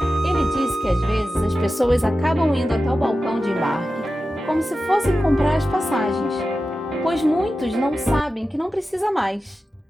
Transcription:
Already playing: flute D#6
0.00 fingered electric bass D#2, clean electric guitar A#3 D4 G4, reed electric piano D4 F4 G4 A#4
0.34 reed electric piano D4 F4 G4 A#4, muted clean electric guitar stroke
0.54 clean electric guitar A#3 D4 G4, muted fingered electric bass stroke
0.69 muted clean electric guitar stroke, muted fingered electric bass stroke
0.89 fingered electric bass A#1, muted clean electric guitar stroke
1.03 clean electric guitar A#3 D4 G4
1.22 muted clean electric guitar stroke
1.35 fingered electric bass F2, reed electric piano C4 D#4 G4 A4, muted clean electric guitar stroke
1.55 clean electric guitar C4 D#4 A4
1.70 muted clean electric guitar stroke
1.89 fingered electric bass D#2, muted clean electric guitar stroke
2.03 fingered electric bass F2, reed electric piano C4 D#4 G4 G#4, muted clean electric guitar stroke
2.12 reed electric piano A4
2.22 muted clean electric guitar stroke
2.36 clean electric guitar C4 D#4 A4
2.55 clean electric guitar C4 D#4 C5
2.69 fingered electric bass D#2, trombone section A#2 G3 D4, french horn section D#3 A#3 D4 F4 G4, clean electric guitar G3 D4 F4, reed electric piano A#3 D4 F4 G4
3.03 reed electric piano A#3 D4 F4 G4, muted clean electric guitar stroke
3.23 clean electric guitar G3 D4 F4
3.36 flute A#4, muted clean electric guitar stroke
3.56 clean electric guitar G3 D4 F4
3.70 flute C5, muted clean electric guitar stroke
3.89 muted clean electric guitar stroke
4.03 clean electric guitar G3 D4 G4, flute D5
4.23 muted clean electric guitar stroke
4.37 clean electric guitar G3 D4 G4
4.42 flute C5
4.57 muted clean electric guitar stroke
4.74 flute A#4
4.91 muted clean electric guitar stroke
5.04 fingered electric bass G1, trombone section G2 F3 C4, clean electric guitar G3 C4 F4, reed electric piano C4 D4 F4 G4, french horn section C4 F4, flute G4
5.25 muted clean electric guitar stroke
5.39 fingered electric bass G1, clean electric guitar G3 C4 F4
5.73 reed electric piano C4 D4 F4 G4, muted clean electric guitar stroke
5.92 clean electric guitar G3 C4 F4
6.06 muted clean electric guitar stroke
6.26 muted clean electric guitar stroke
6.39 clean electric guitar G3 C4 F4
6.59 muted clean electric guitar stroke
6.72 muted clean electric guitar stroke
6.92 clean electric guitar G3 C4 F4
7.06 muted clean electric guitar stroke
7.26 muted clean electric guitar stroke
7.40 muted clean electric guitar stroke
7.60 muted clean electric guitar stroke
7.73 clean electric guitar G3 C4 F4
7.93 clean electric guitar G3 C4 G4
8.06 fingered electric bass G#1, trombone section C3 A#3 D#4, french horn section G#3 D#4 A#4 C5, reed electric piano A#3 C4 D#4 G4, clean electric guitar C4 G4 A#4

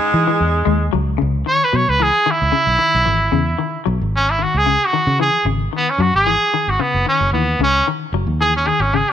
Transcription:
Already playing: baritone saxophone G#2, tenor saxophone G#3, alto saxophone G#4
0.14 fingered electric bass E3
0.27 clean electric guitar E3
0.40 fingered electric bass E2
0.65 fingered electric bass D#2, clean electric guitar G#3
0.93 fingered electric bass C#2, clean electric guitar F#3
1.18 fingered electric bass C#2, clean electric guitar C#3
1.46 clean electric guitar D#3, trumpet C#5
1.64 trumpet B4
1.73 fingered electric bass B2, clean electric guitar F#3, trumpet C#5
1.88 fingered electric bass C#2, trumpet B4
2.00 clean electric guitar E3, trumpet G#4
2.26 clean electric guitar D#3
2.31 trumpet E4
2.42 fingered electric bass C#2
2.52 clean electric guitar C#3
2.67 fingered electric bass B1
2.79 clean electric guitar D#3
2.94 fingered electric bass B1
3.06 fingered electric bass G#1, clean electric guitar E3
3.32 fingered electric bass E2, clean electric guitar C#3
3.59 clean electric guitar D#3
3.86 fingered electric bass B1, clean electric guitar F#3
4.01 fingered electric bass G#1
4.16 trumpet C#4
4.31 trumpet E4
4.39 clean electric guitar D#3, trumpet F#4
4.54 fingered electric bass C#2, trumpet G#4
4.66 clean electric guitar C#3
4.85 trumpet F#4
4.93 clean electric guitar D#3
5.07 fingered electric bass C#3
5.20 clean electric guitar E3, trumpet G#4
5.45 fingered electric bass G#1, clean electric guitar C#3
5.73 clean electric guitar D#3, trumpet B3
5.90 trumpet C#4
5.98 fingered electric bass F#2, clean electric guitar F#3, trumpet F#4
6.14 fingered electric bass G#1, trumpet G#4
6.27 clean electric guitar E3
6.54 clean electric guitar D#3
6.67 fingered electric bass G#1, trumpet F#4
6.80 clean electric guitar C#3, trumpet B3
6.94 fingered electric bass F#1
7.06 clean electric guitar D#3, trumpet C#4
7.21 fingered electric bass F#1
7.33 fingered electric bass D#2, clean electric guitar E3, trumpet B3
7.59 fingered electric bass C#2, clean electric guitar C#3
7.63 trumpet C#4
7.88 clean electric guitar D#3
8.12 fingered electric bass F#1, clean electric guitar F#3
8.27 fingered electric bass D#2
8.41 clean electric guitar E3, trumpet G#4
8.56 trumpet C#4
8.67 clean electric guitar D#3, trumpet G#4
8.80 fingered electric bass G#1, trumpet C#4
8.94 clean electric guitar C#3, trumpet G#4

